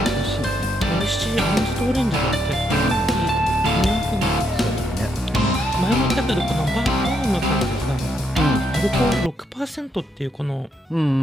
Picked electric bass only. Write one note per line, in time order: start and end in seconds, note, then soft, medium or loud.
0.07 0.22 G1 medium
0.27 0.42 G1 medium
0.45 0.60 G1 medium
0.63 0.79 G1 medium
0.81 0.97 G1 medium
1.02 1.17 G1 medium
1.22 1.36 G1 medium
1.40 1.55 G1 medium
1.59 1.74 D1 medium
1.78 1.92 G1 medium
1.96 2.11 C#2 loud
2.16 2.31 D1 medium
2.34 2.49 D1 medium
2.54 2.68 D1 medium
2.72 2.87 D1 medium
2.91 3.06 F1 medium
3.10 3.25 D1 medium
3.27 3.43 D1 medium
3.46 3.62 D1 medium
3.65 3.81 D1 medium
3.84 4.00 D1 loud
4.04 4.19 D1 medium
4.22 4.38 D1 medium
4.41 4.56 D1 medium
4.61 4.76 A1 medium
4.80 4.95 D1 medium
4.99 5.13 D1 medium
5.17 5.32 B1 medium
5.35 5.50 C2 loud
5.54 5.70 C2 medium
5.74 5.89 C2 medium
5.93 6.08 E1 medium
6.12 6.27 C2 medium
6.30 6.45 C2 medium
6.49 6.64 C2 medium
6.67 6.82 C2 medium
6.86 7.02 C2 medium
7.06 7.21 C2 medium
7.25 7.40 C2 medium
7.44 7.59 C2 medium
7.62 7.77 G1 medium
7.81 7.96 C2 medium
8.00 8.15 C2 loud
8.19 8.34 C2 medium
8.36 8.52 C2 loud
8.56 8.72 C2 medium
8.76 8.91 C2 medium
8.95 9.10 E1 medium
9.14 9.26 C2 medium